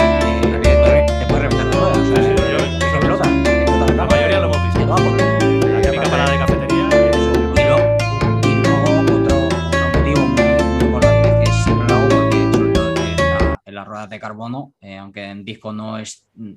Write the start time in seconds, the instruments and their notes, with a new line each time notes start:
Already playing: upright bass D2, violin E4
0.00 nylon-string guitar D3 A3 C4 F4, cuban tres D4, high conga
0.20 nylon-string guitar A3 C4 F4, cuban tres A4, high conga
0.42 nylon-string guitar D3 A3 C4 F4, high bongo, high conga
0.64 upright bass D2, cuban tres D4, high conga, low conga
0.86 muted nylon-string guitar stroke, high bongo, high conga
1.08 cuban tres F4, high conga
1.29 upright bass A1, nylon-string guitar D3 A3 C4 F4, high bongo, low bongo, high conga
1.50 nylon-string guitar A3 C4 F4, cuban tres G4, high conga
1.72 nylon-string guitar E3 G3 C#4 E4, cuban tres C#4, high bongo, high conga
1.93 nylon-string guitar G3 C#4 E4, cuban tres G4, high conga
2.15 nylon-string guitar E3 G3 C#4 E4, high bongo, high conga
2.37 upright bass E2, cuban tres C#5, high bongo
2.58 cuban tres E4, muted nylon-string guitar stroke, high bongo, high conga
2.80 cuban tres C#4, high bongo, high conga
3.01 upright bass D2, nylon-string guitar E3 G3 C#4 E4, high bongo, low bongo, high conga
3.23 nylon-string guitar G3 C#4 E4, cuban tres F4, high bongo, high conga
3.44 nylon-string guitar D3 A3 C4 F4, cuban tres D4, high bongo
3.66 nylon-string guitar A3 C4 F4, cuban tres A4, high conga
3.88 nylon-string guitar D3 A3 C4 F4, high bongo, high conga
4.10 upright bass F2, cuban tres D4, high conga, low conga
4.32 muted nylon-string guitar stroke, high bongo, high conga
4.53 cuban tres F4, high conga
4.75 upright bass A1, nylon-string guitar D3 A3 C4 F4, high bongo, low bongo, high conga
4.97 nylon-string guitar A3 C4 F4, cuban tres G4, high conga
5.18 nylon-string guitar E3 G3 C#4 E4, cuban tres C#4, high bongo
5.40 nylon-string guitar G3 C#4 E4, cuban tres G4
5.61 nylon-string guitar E3 G3 C#4 E4, high bongo, high conga
5.83 upright bass E2, cuban tres C#5, high bongo, high conga
6.05 cuban tres E4, muted nylon-string guitar stroke, high bongo
6.26 cuban tres C#4, high bongo, high conga
6.48 upright bass D2, nylon-string guitar E3 G3 C#4 E4, high bongo, low bongo, high conga
6.70 nylon-string guitar G3 C#4 E4, cuban tres F4, high bongo, high conga
6.91 nylon-string guitar D3 A3 C4 F4, cuban tres D4, high bongo, high conga
7.13 nylon-string guitar A3 C4 F4, cuban tres A4, high conga
7.34 nylon-string guitar D3 A3 C4 F4, high bongo, high conga
7.56 upright bass A1, cuban tres D4, high conga, low conga
7.77 muted nylon-string guitar stroke, high bongo, high conga
7.99 cuban tres F4, high conga
8.21 upright bass A1, nylon-string guitar D3 A3 C4 F4, high bongo, low bongo, high conga
8.43 nylon-string guitar A3 C4 F4, cuban tres G4, high conga
8.64 nylon-string guitar E3 G3 C#4 E4, cuban tres C#4, high bongo, high conga
8.86 nylon-string guitar G3 C#4 E4, cuban tres G4
9.07 nylon-string guitar E3 G3 C#4 E4, high bongo, high conga
9.29 upright bass E2, cuban tres C#5, high bongo, high conga
9.50 cuban tres E4, muted nylon-string guitar stroke, high bongo, high conga
9.72 cuban tres C#4, high bongo, high conga
9.93 upright bass D2, nylon-string guitar E3 G3 C#4 E4, high bongo, low bongo, high conga
10.15 nylon-string guitar G3 C#4 E4, cuban tres F4, high bongo, high conga
10.37 nylon-string guitar D3 A3 C4 F4, cuban tres D4, high bongo
10.58 nylon-string guitar A3 C4 F4, cuban tres A4, high conga
10.80 nylon-string guitar D3 A3 C4 F4, high bongo, high conga
11.02 upright bass A1, cuban tres D4, high conga, low conga
11.23 muted nylon-string guitar stroke, high bongo, high conga
11.46 cuban tres F4, high conga
11.66 upright bass A1, nylon-string guitar D3 A3 C4 F4, high bongo, low bongo, high conga
11.88 nylon-string guitar A3 C4 F4, cuban tres G4, high conga
12.09 nylon-string guitar E3 G3 C#4 E4, cuban tres C#4, high bongo
12.30 nylon-string guitar G3 C#4 E4, cuban tres G4
12.53 nylon-string guitar E3 G3 C#4 E4, high bongo, high conga
12.75 upright bass E2, cuban tres C#5, high bongo, high conga
12.96 cuban tres E4, muted nylon-string guitar stroke, high bongo, high conga
13.18 cuban tres C#4, high bongo, high conga
13.39 upright bass D2, nylon-string guitar E3 G3 C#4 E4, high bongo, low bongo